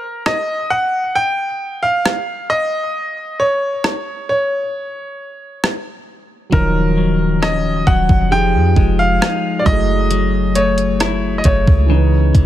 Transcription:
Already playing: A#4
0.26 D#5, cross-stick
0.70 F#5
1.15 G5
1.83 F5
2.06 cross-stick
2.50 D#5
3.40 C#5
3.84 cross-stick
4.29 C#5
5.64 cross-stick
6.50 D#1 D#3 F#3 D#4 A#4, kick
6.54 F3 C#5
6.97 F#3
7.42 C#4 D#5, cross-stick
7.87 D#1 F#3 F#5, kick
8.09 F1, kick
8.30 F3 D#4 F4 G4 G#4 G5
8.54 F2
8.76 F1 G#3, kick
8.99 F5
9.21 D#4, cross-stick
9.59 F#3 D5
9.65 F#1 F#3 A3 E4 D#5, kick
9.69 G#4
10.11 F#3, closed hi-hat
10.55 A3 C#5, closed hi-hat
10.78 closed hi-hat
11.00 E4, cross-stick, closed hi-hat
11.38 D#5
11.44 F#1 A3 C#5, kick, closed hi-hat
11.67 C#2, kick
11.86 C#3 E3 C#4
11.91 D#4 B4
12.34 C#2 E3, kick, closed hi-hat

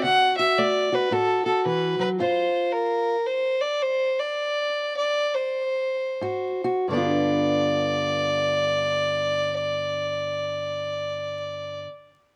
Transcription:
0.03 D3 F#4 F#5
0.37 F#4 E5
0.58 A3 D5
0.92 F#4 B4
1.11 A2 F#4 A4
1.45 F#4 A4
1.66 E3 B4
1.99 F#3 B4
2.19 G2 F4 C5
2.72 A#4
3.26 C5
3.61 D5
3.82 C5
4.20 D5
4.97 D5
5.34 C5
6.21 G#2 F#4
6.64 F#4
6.88 G2 D3 D5
6.93 B3 D4
6.97 F4

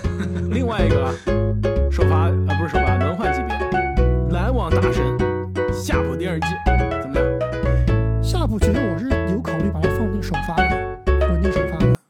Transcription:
Already playing: C#5
0.04 F2 F4 G#4 C#5
0.78 G#1 F4 G#4 C#5
0.89 F2 F4 G#4 B4
1.27 G#1 F4 G#4 C#5
1.63 F4 G#4 C#5
1.76 C#2
2.00 F#2 F#4 A4 C#5
2.50 G#5
2.73 C#2 F#4 A4 C#5 F#5
2.86 F#2 F#4 A4 C#5
3.01 E5
3.22 C#2 F#4 A4 C#5 F#5
3.50 G#5
3.60 F#4 A4 C#5
3.72 C#2 F#5
3.96 B1 E4 F#4 B4
4.70 F#2 E4 F#4 B4
4.82 B1 E4 F#4 B4
4.95 B1 D#4 F#4 B4
5.19 F#2 D#4 F#4 B4
5.55 D#4 F#4 B4
5.68 F#2
5.92 E2 E4 G#4 B4
6.42 G#5
6.66 B1 E4 G#4 C#5 F#5
6.78 E2 E4 G#4 C#5
6.91 E5
7.14 B1 E4 G#4 B4 C#5
7.41 D#5
7.52 E4 G#4 B4
7.63 B1 C#5
7.87 A1 E4 A4 C#5
8.61 E2 E4 A4 B4
8.73 A1 E4 A4 C#5
9.10 E2 E4 A4 C#5
9.47 E4 A4 C#5
9.60 E2
9.83 F#1 F#4 A4 C#5
10.34 G#5
10.57 C#2 F#4 A4 C#5 F#5
10.70 F#1 F#4 A4 C#5
11.07 C#2 F#4 A4 C#5
11.21 D#5
11.44 F#4 A4 C#5
11.56 C#2 C#5
11.80 B1 E4 F#4 B4

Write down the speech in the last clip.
另外一个啊，首发呃不是首发，轮换级别，篮网大神夏普电视机怎么样？夏普，其实我是有考虑把他放进首发的，稳定首发的。